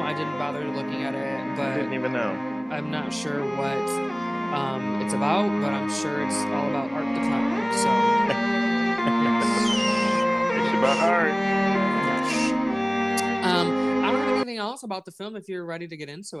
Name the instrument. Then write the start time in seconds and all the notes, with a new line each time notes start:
cello
Already playing: G#2 C#4 F4
0.07 G#3
0.24 C4
0.42 G#3
0.60 C3 G#3 C4 D#4
0.76 G#3
0.94 D#3 C4
1.11 G#3
1.28 C3 G3 C4
1.46 G#3
1.63 G#3 C4
1.81 G#3
1.98 C3 C4
2.16 G#3
2.32 C4
2.49 G#3
2.66 F2 F3 A#3 C4
2.85 G#3
3.04 F3
3.24 G#3
3.41 F2 F3 G#3 G#4
3.61 G#3
3.78 F3 C4
3.96 G#3
4.10 F2 F3 A#3 F4
4.29 G#3
4.46 F3 G#3
4.62 G#3
4.76 G#2 G#3 D#4
4.94 F3
5.10 G#3
5.27 F3
5.44 G#2 G#3
5.62 F3
5.80 G#3
5.97 F3
6.13 G#2 G#3 C4
6.32 F3
6.47 G#3 C4
6.66 F3
6.81 A#2 F3 A#3 C#4
7.59 G3 A#4
7.96 F3 G#3
8.29 G3 A#3 G4
8.66 F3
8.99 A#2 A#3 F4
9.40 G#3
9.77 F3 G#3 C5
10.14 F3
10.50 D2 A#4
10.84 C5
10.94 A#4
11.04 G#4
11.13 A#4
11.21 D#2 G3 G4
11.75 F4
11.95 A#3 C4
12.31 A#3 C4 D#4
12.70 G2 A#3 G4
13.52 G#2 C4 G#4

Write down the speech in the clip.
I didn't bother looking at it, but I didn't even know. I'm not sure what um, it's about, but I'm sure it's all about Art the Clown. So, yes. It's Yeah. about art. Yes. Um, I don't have anything else about the film if you're ready to get into